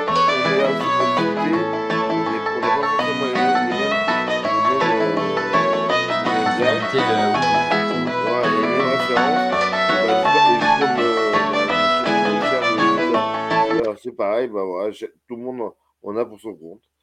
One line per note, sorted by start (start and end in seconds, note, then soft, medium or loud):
0.08 0.54 E2 medium
0.08 0.78 E2 medium
0.08 0.15 A3 medium
0.08 0.30 C#5 loud
0.08 0.31 C#5 medium
0.15 0.44 B3 medium
0.28 0.45 E4 medium
0.28 0.61 D5 loud
0.28 0.62 D5 medium
0.44 0.79 E3 medium
0.44 0.80 G#3 medium
0.44 0.54 B3 medium
0.44 0.80 B3 loud
0.44 0.63 E4 medium
0.44 0.55 E4 loud
0.44 0.80 E4 medium
0.44 0.55 B4 loud
0.44 0.55 G#5 loud
0.60 0.67 D#5 medium
0.60 0.68 D#5 medium
0.64 0.99 E4 medium
0.64 0.81 E5 loud
0.64 0.81 E5 medium
0.80 1.27 B1 medium
0.80 1.50 B2 medium
0.80 1.15 B3 medium
0.80 1.20 C#5 medium
0.80 1.20 C#5 loud
1.00 1.35 E4 medium
1.17 1.52 E3 loud
1.17 1.52 G#3 loud
1.17 1.53 B3 medium
1.17 1.27 B3 medium
1.17 1.53 B3 medium
1.17 1.27 E4 medium
1.17 1.53 E4 loud
1.17 1.27 B4 loud
1.17 1.36 B4 loud
1.17 1.38 B4 medium
1.17 1.27 G#5 loud
1.37 1.53 E4 medium
1.37 1.52 G#4 medium
1.37 1.53 G#4 medium
1.53 1.76 A1 loud
1.53 2.23 A2 medium
1.53 2.06 C#4 medium
1.53 2.59 A4 medium
1.73 2.09 E4 medium
1.90 2.21 F#1 medium
1.90 2.09 E3 medium
1.90 2.00 A3 medium
1.90 2.42 A3 medium
1.90 2.09 A3 loud
1.90 2.10 C#4 medium
1.90 2.00 E4 loud
1.90 2.08 E4 medium
1.90 2.00 C#5 medium
1.90 2.00 A5 loud
2.09 2.27 C#4 soft
2.09 2.25 E4 medium
2.09 2.59 E4 medium
2.26 2.57 G#1 medium
2.26 2.61 G#2 medium
2.26 2.79 C#4 medium
2.46 2.82 A4 medium
2.62 2.93 A1 medium
2.62 2.97 A2 medium
2.62 2.72 A3 medium
2.62 2.99 A3 medium
2.62 2.73 E4 medium
2.62 2.81 B4 medium
2.62 2.73 C#5 medium
2.62 2.73 A5 medium
2.82 2.99 A4 medium
2.82 3.00 C#5 medium
2.99 3.22 B1 medium
2.99 3.68 B2 medium
2.99 3.51 B3 medium
2.99 3.35 D#5 loud
2.99 3.34 D#5 medium
3.35 3.66 D#2 medium
3.35 3.70 F#3 medium
3.35 3.45 B3 medium
3.35 3.70 B3 medium
3.35 3.71 D#4 medium
3.35 3.88 F#4 medium
3.35 3.45 F#4 loud
3.35 3.71 F#4 loud
3.35 3.45 D#5 loud
3.35 3.69 F#5 medium
3.35 3.46 B5 loud
3.55 4.05 A4 medium
3.71 4.02 C#2 medium
3.71 4.41 F#2 medium
3.71 4.24 B3 medium
3.71 3.93 D#5 medium
3.91 4.41 F#4 medium
3.91 4.27 E5 medium
3.91 4.28 E5 medium
4.07 4.38 B1 medium
4.07 4.42 F#3 medium
4.07 4.18 B3 medium
4.07 4.43 B3 medium
4.07 4.43 D#4 loud
4.07 4.18 F#4 medium
4.07 4.43 F#4 loud
4.07 4.44 A4 medium
4.07 4.18 D#5 medium
4.07 4.18 B5 medium
4.28 4.44 B3 medium
4.28 4.43 D#5 medium
4.28 4.44 D#5 medium
4.44 4.90 A1 medium
4.44 5.14 A2 medium
4.44 4.97 E4 medium
4.44 4.82 C#5 medium
4.65 5.14 A3 medium
4.80 5.00 E3 medium
4.80 4.90 A3 loud
4.80 5.00 A3 loud
4.80 5.00 C#4 loud
4.80 4.90 E4 loud
4.80 4.98 E4 loud
4.80 5.33 A4 medium
4.80 5.16 B4 medium
4.80 5.17 B4 medium
4.80 4.91 C#5 loud
4.80 4.91 A5 loud
4.99 5.17 C#4 medium
4.99 5.16 E4 medium
4.99 5.50 E4 medium
5.17 5.63 E1 medium
5.17 5.86 E2 medium
5.17 5.69 A3 medium
5.17 5.38 A4 medium
5.37 5.86 A4 medium
5.37 5.55 B4 medium
5.37 5.56 B4 medium
5.53 5.88 E3 medium
5.53 5.63 A3 medium
5.53 5.88 A3 loud
5.53 5.89 C#4 loud
5.53 5.63 E4 medium
5.53 5.90 E4 medium
5.53 5.89 E4 loud
5.53 5.63 C#5 loud
5.53 5.89 C#5 medium
5.53 5.63 A5 loud
5.73 5.89 A3 medium
5.89 6.35 B1 medium
5.89 6.59 B2 medium
5.89 6.49 B3 medium
5.89 6.08 D#5 loud
5.89 6.08 D#5 medium
6.10 6.59 D#4 medium
6.10 6.25 E5 medium
6.25 6.60 F#3 loud
6.25 6.36 B3 loud
6.25 6.60 B3 loud
6.25 6.61 D#4 loud
6.25 6.36 F#4 loud
6.25 6.82 F#4 medium
6.25 6.61 F#4 loud
6.25 6.36 D#5 loud
6.25 6.60 F#5 medium
6.25 6.36 B5 medium
6.46 6.95 A4 medium
6.62 7.08 F#1 medium
6.62 7.32 F#2 medium
6.62 7.14 D#4 medium
6.62 6.81 D#5 medium
6.82 7.57 F#4 medium
6.82 7.00 E5 medium
6.82 7.01 E5 medium
6.98 7.17 F#3 medium
6.98 7.08 B3 medium
6.98 7.34 B3 medium
6.98 7.18 B3 loud
6.98 7.18 D#4 loud
6.98 7.08 F#4 loud
6.98 7.16 F#4 loud
6.98 7.09 D#5 medium
6.98 7.37 F#5 loud
6.98 7.36 F#5 medium
6.98 7.09 B5 medium
7.17 7.35 D#4 medium
7.17 7.34 F#4 medium
7.34 7.80 E2 loud
7.34 8.04 E2 medium
7.34 7.42 A3 medium
7.34 7.73 G#5 medium
7.34 7.73 G#5 loud
7.42 7.71 B3 medium
7.54 7.69 E4 medium
7.70 7.90 E3 medium
7.70 7.90 G#3 medium
7.70 7.81 B3 loud
7.70 7.91 B3 medium
7.70 7.90 E4 medium
7.70 7.81 F#4 loud
7.70 7.89 F#4 loud
7.70 8.07 E5 loud
7.70 7.81 E5 medium
7.70 8.07 E5 medium
7.70 7.81 G#5 loud
7.90 8.08 B3 medium
7.90 8.06 E4 medium
7.90 8.07 F#4 medium
8.07 8.53 B1 medium
8.07 8.76 B2 medium
8.07 8.26 E4 medium
8.07 8.41 B4 medium
8.27 8.62 E4 medium
8.43 8.78 E3 medium
8.43 8.79 G#3 loud
8.43 8.80 B3 medium
8.43 8.53 B3 medium
8.43 8.79 B3 medium
8.43 8.53 F#4 medium
8.43 8.79 F#4 medium
8.43 8.65 C#5 medium
8.43 8.66 C#5 medium
8.43 8.54 E5 medium
8.43 8.54 G#5 medium
8.63 8.80 E4 medium
8.63 8.82 D5 loud
8.63 8.82 D5 medium
8.79 9.25 B1 medium
8.79 9.49 B2 medium
8.79 9.36 F#4 medium
8.79 9.18 E5 loud
8.79 9.19 E5 medium
9.00 9.49 B3 medium
9.16 9.50 F#3 medium
9.16 9.26 B3 loud
9.16 9.51 B3 medium
9.16 9.51 C#4 medium
9.16 9.26 F#4 loud
9.16 9.52 F#4 loud
9.16 9.68 A4 medium
9.16 9.26 C#5 loud
9.16 9.26 F#5 loud
9.16 9.51 F#5 loud
9.16 9.53 F#5 medium
9.36 9.85 F#4 medium
9.52 9.98 F#2 medium
9.52 10.22 F#2 medium
9.52 9.61 A3 medium
9.52 9.70 D5 loud
9.52 9.72 D5 medium
9.61 9.89 B3 medium
9.72 10.22 A4 medium
9.72 10.10 E5 loud
9.72 10.11 E5 medium
9.88 10.23 F#3 medium
9.88 9.98 B3 medium
9.88 10.23 B3 loud
9.88 10.24 C#4 loud
9.88 9.99 F#4 medium
9.88 10.25 F#4 medium
9.88 10.24 F#4 loud
9.88 9.99 C#5 loud
9.88 9.99 F#5 loud
10.08 10.25 B3 medium
10.08 10.24 F#5 loud
10.08 10.25 F#5 medium
10.24 10.70 D2 loud
10.24 10.59 D3 medium
10.24 10.77 A3 medium
10.24 10.58 A5 loud
10.24 10.59 A5 medium
10.45 10.97 D4 medium
10.60 10.95 D3 medium
10.60 10.71 A3 loud
10.60 10.96 A3 loud
10.60 10.96 D4 loud
10.60 10.71 F#4 medium
10.60 11.13 F#4 medium
10.60 10.96 F#4 loud
10.60 10.71 D5 loud
10.60 10.83 G#5 loud
10.60 10.84 G#5 medium
10.60 10.71 A5 loud
10.81 11.30 A4 medium
10.81 10.97 F#5 loud
10.81 10.98 F#5 medium
10.97 11.43 A1 medium
10.97 11.66 A2 medium
10.97 11.49 D4 medium
10.97 11.36 E5 loud
11.17 11.66 F#4 medium
11.33 11.68 D3 medium
11.33 11.43 A3 medium
11.33 11.69 A3 medium
11.33 11.68 A3 medium
11.33 11.68 D4 medium
11.33 11.43 F#4 medium
11.33 11.69 F#4 medium
11.33 11.54 C#5 medium
11.33 11.52 C#5 medium
11.33 11.43 D5 medium
11.33 11.44 A5 medium
11.53 11.70 D4 medium
11.53 11.68 D5 loud
11.53 11.69 D5 medium
11.69 12.15 E2 loud
11.69 12.39 E2 medium
11.69 12.22 B3 medium
11.69 12.03 E5 loud
11.69 12.04 E5 medium
12.05 12.40 D3 medium
12.05 12.41 G#3 loud
12.05 12.15 B3 medium
12.05 12.41 B3 loud
12.05 12.58 E4 medium
12.05 12.16 E4 loud
12.05 12.41 E4 loud
12.05 12.16 D5 loud
12.05 12.40 G#5 loud
12.05 12.16 G#5 loud
12.05 12.40 G#5 medium
12.25 12.60 B3 medium
12.41 12.87 B1 medium
12.41 13.11 B2 medium
12.41 12.77 D4 medium
12.41 12.61 E5 loud
12.41 12.61 E5 medium
12.62 13.11 B3 medium
12.62 12.77 D5 medium
12.62 12.78 D5 medium
12.78 12.97 D3 medium
12.78 12.97 G#3 loud
12.78 12.88 B3 medium
12.78 12.98 B3 medium
12.78 13.14 D4 medium
12.78 12.88 E4 medium
12.78 12.96 E4 loud
12.78 12.97 C#5 medium
12.78 12.98 C#5 medium
12.78 12.88 D5 medium
12.78 12.88 G#5 loud
12.97 13.14 B3 soft
12.97 13.13 E4 medium
12.97 13.14 E4 medium
12.97 13.14 B4 medium
13.14 13.60 A1 loud
13.14 13.80 A2 medium
13.14 13.66 A3 medium
13.14 13.80 A4 medium
13.34 13.80 C#4 medium
13.50 13.69 E3 medium
13.50 13.60 A3 medium
13.50 13.70 A3 loud
13.50 13.70 C#4 medium
13.50 13.60 E4 loud
13.50 13.80 E4 medium
13.50 13.68 E4 medium
13.50 13.61 C#5 medium
13.50 13.61 A5 loud
13.70 13.80 C#4 medium
13.70 13.80 E4 medium
13.70 13.80 A4 medium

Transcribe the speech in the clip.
on, est là aussi pour discuter. On n'a on pas forcément les mêmes, les mêmes, les mêmes, euh, les mêmes âges. Euh, oui, oui, forcément. Ouais, et les mêmes références. Et, bah, et vu comme bah, nos, chers auditeurs, c'est pareil, bah, voilà, tout le monde en a pour son compte.